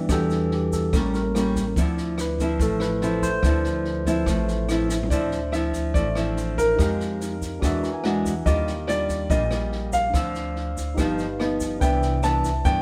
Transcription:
Already playing: tine electric piano E3 B3 D4 D5 E5 G5
0.09 upright bass E2, nylon-string guitar E3 B3 D4 G4, tine electric piano G3 D4 F#4 A4, kick, cross-stick, snare, shaker
0.30 snare, shaker
0.51 tine electric piano G4, snare
0.72 tine electric piano A4, kick, snare, shaker
0.93 upright bass A1, nylon-string guitar A2 G3 A#3 C#4, tine electric piano G3 A#3 C#4 A#4, kick, cross-stick, snare, shaker
1.14 tine electric piano A#4, snare, shaker
1.35 nylon-string guitar G3 A#3 C#4, cross-stick, snare, shaker
1.56 kick, snare, shaker
1.76 upright bass D2, nylon-string guitar D3 F3 C4 E4, tine electric piano F3 C4 E4, kick, snare, shaker
1.97 snare, shaker
2.18 tine electric piano B4, cross-stick, snare, shaker
2.39 nylon-string guitar F3 C4 E4, kick, snare, shaker
2.59 upright bass A1, nylon-string guitar A2, tine electric piano A4, kick, snare, shaker
2.80 tine electric piano B4, cross-stick, snare, shaker
3.01 nylon-string guitar F3 C4 E4, tine electric piano C5, snare, shaker
3.22 tine electric piano C5, kick, snare, shaker
3.43 upright bass D2, nylon-string guitar D3 F3 C4 E4, kick, cross-stick, snare, shaker
3.64 snare, shaker
3.84 snare
4.06 tine electric piano F3 C4 E4, nylon-string guitar F3 C4 E4, kick, snare, shaker
4.26 upright bass A1, nylon-string guitar A2, kick, cross-stick, snare, shaker
4.48 snare, shaker
4.69 nylon-string guitar F3 C4 E4, cross-stick, snare, shaker
4.89 snare, shaker
5.03 floor tom
5.08 upright bass D2, nylon-string guitar D3, tine electric piano D4, grand piano D5, kick, snare, shaker
5.12 nylon-string guitar F3 C4 E4, tine electric piano C5 E5
5.31 snare, shaker
5.52 nylon-string guitar F3 C4 E4, grand piano E5, cross-stick, snare, shaker
5.73 kick, snare, shaker
5.94 upright bass A1, nylon-string guitar A2 F3 C4 E4, grand piano D5, kick, snare, shaker
6.15 nylon-string guitar F3 C4 E4, cross-stick, snare, shaker
6.36 tine electric piano D4 C5 E5, snare, shaker
6.58 grand piano A#4, kick, snare, shaker
6.76 upright bass F2, nylon-string guitar F3 G#3 D#4, tine electric piano D#4 G4, kick, cross-stick, snare, shaker
6.80 nylon-string guitar G4, tine electric piano F5
7.00 snare, shaker
7.20 snare, shaker
7.41 kick, snare, shaker
7.60 upright bass E2, nylon-string guitar E3, tine electric piano D4 F#4, kick, cross-stick, snare, shaker
7.64 nylon-string guitar G#3 D4 F#4, tine electric piano G#4 E5
7.83 tine electric piano A#5, snare, shaker
7.94 tine electric piano G#5
8.04 nylon-string guitar G#3 D4 F#4, tine electric piano F#5, cross-stick, snare
8.25 kick, snare, shaker
8.45 upright bass D#2, nylon-string guitar D#3 G3 D4 F4, tine electric piano G4 D6, grand piano D#5, kick, snare, shaker
8.49 tine electric piano F5
8.67 snare, shaker
8.87 nylon-string guitar G3 D4 F4, grand piano D5, cross-stick, snare, shaker
9.09 kick, snare, shaker
9.30 upright bass A#1, nylon-string guitar A#2 G3 D4 F4, grand piano D#5, kick, snare, shaker
9.51 nylon-string guitar G3 F4, cross-stick, snare, shaker
9.72 snare
9.93 grand piano F5, kick, snare, shaker
10.10 upright bass D2, tine electric piano D4 C5, kick, cross-stick, snare
10.15 nylon-string guitar D3 F3 C4, tine electric piano E6, shaker
10.35 snare, shaker
10.56 snare
10.77 kick, snare, shaker
10.95 upright bass G1, nylon-string guitar G2, tine electric piano D#4 G4 B4, kick, cross-stick, snare, shaker
10.99 nylon-string guitar F3 B3 D#4, tine electric piano F5
11.18 snare, shaker
11.40 nylon-string guitar F3 B3 D#4, cross-stick, snare
11.60 kick, snare, shaker
11.78 upright bass C2, nylon-string guitar C3 E3, tine electric piano D4 B4, grand piano G5, kick, snare, shaker
11.82 nylon-string guitar B3 D4, tine electric piano C4 E5
12.02 snare, shaker
12.23 nylon-string guitar E3 B3 D4, grand piano A5, cross-stick, snare, shaker
12.44 kick, snare, shaker
12.65 nylon-string guitar G2 E3 B3 D4, upright bass G2, grand piano G5, kick, snare, shaker

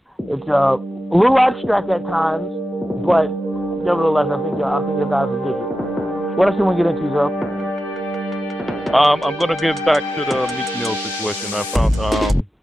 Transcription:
0.19 string section G3, synth texture A#4, kick, closed hi-hat
0.31 string section G4
0.37 closed hi-hat
0.47 string section D4
0.54 string section D5, closed hi-hat
0.73 closed hi-hat
0.91 closed hi-hat
1.10 closed hi-hat
1.28 closed hi-hat
1.64 kick, closed hi-hat
1.82 closed hi-hat
2.00 closed hi-hat
2.18 closed hi-hat
2.36 closed hi-hat
2.54 closed hi-hat
2.72 closed hi-hat
2.82 kick
2.90 kick
3.08 kick, closed hi-hat
3.26 closed hi-hat
3.43 string section C5, closed hi-hat
3.62 closed hi-hat
3.80 closed hi-hat
3.98 closed hi-hat
4.16 closed hi-hat
4.52 kick, closed hi-hat
4.71 closed hi-hat
4.89 closed hi-hat
5.07 closed hi-hat
5.25 closed hi-hat
5.43 closed hi-hat
5.61 closed hi-hat
5.71 kick
5.79 kick
5.97 kick, closed hi-hat
6.15 closed hi-hat
6.32 string section D5, closed hi-hat
6.51 closed hi-hat
6.69 closed hi-hat
6.87 closed hi-hat
7.05 closed hi-hat
7.42 kick, closed hi-hat
7.60 closed hi-hat
7.78 closed hi-hat
7.96 closed hi-hat
8.14 closed hi-hat
8.32 closed hi-hat
8.50 closed hi-hat
8.60 kick
8.68 kick
8.86 kick, closed hi-hat, riser
9.04 closed hi-hat
9.21 string section G5, closed hi-hat
9.40 closed hi-hat
9.59 closed hi-hat
9.77 closed hi-hat
9.95 closed hi-hat
10.31 kick, closed hi-hat
10.49 closed hi-hat
10.67 closed hi-hat
10.85 closed hi-hat
11.75 wobble bass G1, kick, closed hi-hat, crash, impact
11.94 closed hi-hat
12.12 snare, closed hi-hat
12.21 snare
12.30 wobble bass F1, closed hi-hat, shaker

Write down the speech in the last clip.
it's uh, a little abstract at times, but nevertheless, I think I think you guys will dig it. What else do you want to get into, Zoe? Um, I'm going to get back to the Meek Mill situation. I found um,